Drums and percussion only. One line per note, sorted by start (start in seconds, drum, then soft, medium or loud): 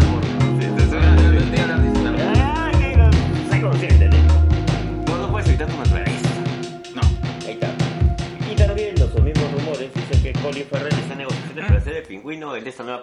0.01 snare loud
0.01 closed hi-hat medium
0.01 darbuka tek medium
0.23 snare medium
0.40 closed hi-hat medium
0.40 darbuka tek medium
0.40 darbuka dum medium
0.60 closed hi-hat soft
0.60 darbuka tek soft
0.79 kick loud
0.79 closed hi-hat medium
0.79 darbuka tek soft
1.00 snare soft
1.00 darbuka tek soft
1.17 closed hi-hat medium
1.17 darbuka tek medium
1.38 snare soft
1.38 darbuka tek soft
1.56 snare loud
1.56 closed hi-hat medium
1.56 darbuka tek soft
1.77 kick medium
1.77 darbuka tek soft
1.95 snare soft
1.95 closed hi-hat medium
1.95 darbuka tek medium
2.17 snare soft
2.17 darbuka tek soft
2.34 kick loud
2.34 closed hi-hat medium
2.34 darbuka tek soft
2.56 closed hi-hat soft
2.56 darbuka tek soft
2.73 kick medium
2.73 closed hi-hat medium
2.73 darbuka tek loud
2.94 kick medium
2.94 darbuka tek soft
2.94 darbuka dum medium
3.12 snare loud
3.12 closed hi-hat medium
3.12 darbuka tek soft
3.33 snare soft
3.51 closed hi-hat medium
3.51 darbuka tek medium
3.51 darbuka dum medium
3.73 snare soft
3.73 darbuka tek soft
3.90 kick loud
3.90 closed hi-hat medium
3.90 darbuka tek medium
4.11 snare medium
4.11 darbuka tek soft
4.29 closed hi-hat medium
4.29 darbuka tek medium
4.50 snare soft
4.50 darbuka tek soft
4.67 snare loud
4.67 closed hi-hat medium
4.67 darbuka tek medium
4.90 darbuka tek soft
5.07 snare soft
5.07 closed hi-hat medium
5.07 darbuka tek medium
5.29 darbuka tek soft
5.46 kick loud
5.46 closed hi-hat medium
5.68 snare soft
5.85 kick medium
5.85 closed hi-hat medium
6.06 snare medium
6.24 snare loud
6.24 closed hi-hat medium
6.46 snare soft
6.63 closed hi-hat medium
6.84 closed hi-hat soft
7.02 kick medium
7.02 closed hi-hat medium
7.23 snare soft
7.41 closed hi-hat medium
7.62 snare soft
7.79 snare loud
7.79 closed hi-hat medium
8.01 kick medium
8.18 snare soft
8.18 closed hi-hat medium
8.40 snare soft
8.57 kick loud
8.57 closed hi-hat medium
8.78 closed hi-hat soft
8.96 kick medium
8.96 closed hi-hat medium
9.17 kick medium
9.35 snare loud
9.35 closed hi-hat medium
9.57 snare soft
9.74 closed hi-hat medium
9.96 snare soft
10.13 kick medium
10.13 closed hi-hat medium
10.35 snare soft
10.52 closed hi-hat medium
10.74 snare soft
10.91 snare medium
10.91 closed hi-hat medium
11.29 snare soft
11.29 closed hi-hat medium
11.68 kick loud